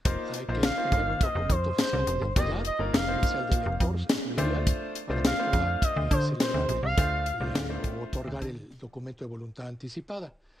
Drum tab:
HH |x-x-x-x-x-x-x-x-|x-x-x-x-x-x-x-x-|x-x-x-x-x-x-x-x-|x-x-x-x-x-x-----|
SD |----o-------o---|----o-------o---|----o-------o---|----o-------o---|
T1 |----------------|----------------|----------------|-------------o--|
T2 |----------------|----------------|----------------|--------------o-|
FT |----------------|----------------|----------------|---------------o|
BD |o-----o-o-o-----|o-----o-o-o-----|o-----o-o-o-----|o-----o-o-o-----|